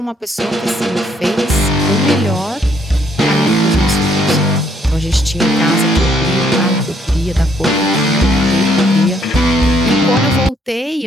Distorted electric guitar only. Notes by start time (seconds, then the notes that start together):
1.50 G2 D3 G3
2.05 G2 D3
3.19 D3 A3 D4
3.47 A2 E3 A3
3.77 G2 D3 G3
4.32 G2 D3
5.42 D3 A3 D4
5.71 A2 E3 A3
5.99 C3 G3 C4
6.54 C3 G3
7.66 G3 D4 G4
7.95 D3 A3 D4
8.22 C3 G3 C4
8.78 C3 G3
9.35 E3 B3 E4
9.89 G3 D4 G4
10.17 C3 G3 C4
10.46 G2